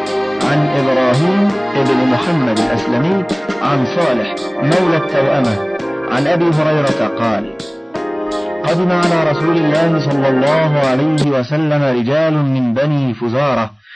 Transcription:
0.00 1.09 G#1 loud
0.00 0.38 G#2 medium
0.00 1.46 F3 medium
0.00 0.40 G#3 medium
0.00 1.46 G#3 medium
0.00 0.39 C4 medium
0.00 0.39 D#4 medium
0.00 0.42 D#4 medium
0.00 1.46 D#4 medium
0.00 0.43 F4 medium
0.00 0.44 G4 medium
0.00 1.46 G5 medium
0.06 0.41 G4 medium
0.06 snare soft
0.06 closed hi-hat soft
0.06 tambourine medium
0.40 1.16 G#3 medium
0.40 1.16 D#4 medium
0.40 1.17 F4 medium
0.40 snare loud
0.40 closed hi-hat medium
0.40 tambourine medium
0.44 1.47 C4 medium
0.44 1.16 F4 medium
0.44 0.50 G4 medium
0.51 1.21 G#4 medium
0.78 closed hi-hat soft
1.14 1.47 A1 medium
1.14 1.51 G4 medium
1.14 closed hi-hat medium
1.14 tambourine medium
1.49 3.25 A#1 loud
1.49 2.54 A#2 medium
1.49 1.57 D3 soft
1.49 3.62 G#3 medium
1.49 2.24 A#3 medium
1.49 3.62 A#3 medium
1.49 2.24 D#4 medium
1.49 2.90 D#4 medium
1.49 2.25 F4 medium
1.49 3.62 F4 medium
1.49 2.90 F4 medium
1.49 2.95 G#4 medium
1.49 kick loud
1.49 closed hi-hat medium
1.53 2.26 G#4 medium
1.58 3.65 D#4 medium
1.85 closed hi-hat medium
1.85 tambourine medium
2.22 kick medium
2.22 snare soft
2.22 closed hi-hat medium
2.22 tambourine medium
2.56 3.31 A#3 medium
2.56 3.32 D#4 medium
2.56 3.33 F4 medium
2.56 3.33 G5 medium
2.56 snare medium
2.56 tambourine medium
2.77 snare medium
3.12 mid tom medium
3.29 3.62 D2 medium
3.29 snare loud
3.29 tambourine medium
3.49 snare medium
3.63 4.33 D#2 medium
3.63 5.76 F3 soft
3.63 4.69 F3 medium
3.63 5.77 G3 soft
3.63 5.79 G3 medium
3.63 4.39 D4 medium
3.63 4.40 D#4 medium
3.63 4.40 F4 medium
3.63 3.73 F#4 medium
3.63 5.79 G4 medium
3.63 5.77 D5 soft
3.63 5.79 D5 medium
3.63 kick loud
3.63 crash medium
3.68 5.80 F4 medium
3.73 4.44 G4 medium
4.01 closed hi-hat soft
4.01 tambourine soft
4.30 4.37 F4 medium
4.35 5.77 D2 medium
4.35 4.73 D#4 medium
4.35 closed hi-hat medium
4.35 tambourine soft
4.70 5.47 D4 medium
4.70 5.47 D#4 medium
4.70 5.08 G4 medium
4.70 closed hi-hat medium
4.70 tambourine medium
4.74 5.48 F4 medium
4.74 4.81 G#4 soft
4.74 snare loud
4.82 5.52 A#4 medium
5.05 5.44 D#4 medium
5.05 closed hi-hat soft
5.40 7.18 G4 medium
5.44 kick medium
5.44 closed hi-hat medium
5.44 tambourine medium
5.79 6.48 C2 medium
5.79 6.84 C3 medium
5.79 7.95 C3 medium
5.79 6.84 E3 soft
5.79 6.84 A#3 soft
5.79 7.94 A#3 medium
5.79 6.54 C#4 medium
5.79 7.94 C#4 medium
5.79 6.85 C#4 soft
5.79 6.55 E4 medium
5.79 7.94 E4 medium
5.79 6.56 A#4 medium
5.79 6.56 C5 medium
5.79 kick loud
5.79 closed hi-hat medium
6.15 closed hi-hat soft
6.15 tambourine soft
6.52 7.92 A#1 medium
6.52 kick medium
6.52 snare soft
6.52 closed hi-hat medium
6.52 tambourine soft
6.86 7.62 C#4 medium
6.86 7.63 E4 medium
6.86 7.63 A#4 medium
6.86 7.64 C#5 medium
6.86 snare loud
6.86 closed hi-hat medium
6.86 tambourine medium
7.24 closed hi-hat soft
7.59 kick medium
7.59 closed hi-hat medium
7.59 tambourine medium
7.93 8.64 F2 loud
7.93 11.24 F3 medium
7.93 10.08 F3 soft
7.93 10.08 D#4 medium
7.93 8.70 D#4 medium
7.93 10.09 F4 medium
7.93 8.70 F4 medium
7.93 8.71 G4 medium
7.93 kick loud
7.93 closed hi-hat medium
7.97 10.09 G#3 soft
7.97 10.08 D#4 medium
7.97 8.71 G#4 medium
8.31 closed hi-hat soft
8.31 tambourine medium
8.67 10.08 D#2 medium
8.67 snare soft
8.67 closed hi-hat medium
8.67 tambourine soft
9.02 9.77 D#4 medium
9.02 9.78 F4 medium
9.02 9.41 F4 medium
9.02 9.78 G4 medium
9.02 9.11 G#4 medium
9.02 snare loud
9.02 closed hi-hat medium
9.02 tambourine medium
9.12 9.82 A#4 medium
9.40 9.58 G4 medium
9.40 closed hi-hat soft
9.58 9.68 G#4 medium
9.69 9.76 C5 medium
9.75 10.26 A#4 medium
9.75 kick medium
9.75 closed hi-hat medium
9.75 tambourine medium
10.10 10.79 A#1 medium
10.10 11.16 A#2 medium
10.10 10.59 F3 soft
10.10 10.59 G#3 soft
10.10 10.86 C4 medium
10.10 11.24 C4 medium
10.10 10.59 C4 soft
10.10 11.24 D4 medium
10.10 10.59 D4 soft
10.10 10.86 D4 medium
10.10 10.87 G4 medium
10.10 kick loud
10.10 closed hi-hat medium
10.15 10.88 G#4 medium
10.29 10.48 A#4 medium
10.47 10.65 C5 loud
10.47 closed hi-hat soft
10.47 tambourine medium
10.66 10.84 C5 medium
10.83 11.24 G#1 medium
10.83 11.02 D5 medium
10.83 kick medium
10.83 closed hi-hat medium
10.83 tambourine soft
11.02 11.20 C5 medium
11.17 11.24 C4 medium
11.17 11.24 D4 medium
11.17 11.24 G4 medium
11.17 11.24 A#4 medium
11.17 11.24 D5 medium
11.17 snare loud
11.17 closed hi-hat medium
11.17 tambourine medium

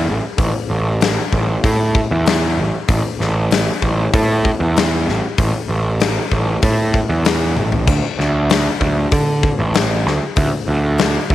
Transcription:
0.07 0.19 A1 medium
0.38 0.50 A1 medium
0.38 kick loud
0.38 open hi-hat medium
0.70 1.18 A1 medium
1.01 snare loud
1.01 open hi-hat medium
1.32 1.56 A1 medium
1.32 kick medium
1.64 2.00 A2 loud
1.64 kick loud
1.64 open hi-hat medium
1.95 kick loud
2.11 2.59 E2 medium
2.26 snare loud
2.26 open hi-hat medium
2.58 2.70 A1 medium
2.88 3.01 A1 loud
2.88 kick loud
2.88 open hi-hat medium
3.20 3.68 A1 medium
3.20 snare soft
3.51 snare loud
3.51 open hi-hat medium
3.82 4.06 A1 medium
3.82 kick medium
4.13 4.50 A2 loud
4.13 kick loud
4.13 open hi-hat medium
4.45 kick medium
4.60 5.09 E2 loud
4.76 snare loud
4.76 open hi-hat medium
5.07 5.19 A1 medium
5.07 snare soft
5.38 5.50 A1 medium
5.38 kick loud
5.38 open hi-hat medium
5.69 6.17 A1 medium
6.00 snare loud
6.00 open hi-hat medium
6.32 6.56 A1 medium
6.32 kick medium
6.62 6.99 A2 loud
6.62 kick loud
6.62 open hi-hat medium
6.94 kick medium
7.09 7.58 E2 loud
7.25 snare loud
7.25 open hi-hat medium
7.56 7.87 A1 medium
7.56 high tom medium
7.72 floor tom medium
7.87 8.00 D2 medium
7.87 kick loud
7.87 crash medium
8.19 8.67 D2 medium
8.19 snare soft
8.50 snare loud
8.50 open hi-hat medium
8.81 9.05 D2 medium
8.81 kick medium
9.11 9.48 D3 medium
9.11 kick loud
9.11 open hi-hat soft
9.43 kick loud
9.59 10.06 A1 loud
9.74 snare loud
9.74 open hi-hat medium
10.06 10.18 D2 medium
10.06 snare soft
10.36 10.49 D2 loud
10.36 kick loud
10.36 open hi-hat medium
10.68 11.16 D2 medium
10.98 snare loud
10.98 open hi-hat medium
11.30 11.35 D2 medium
11.30 kick medium

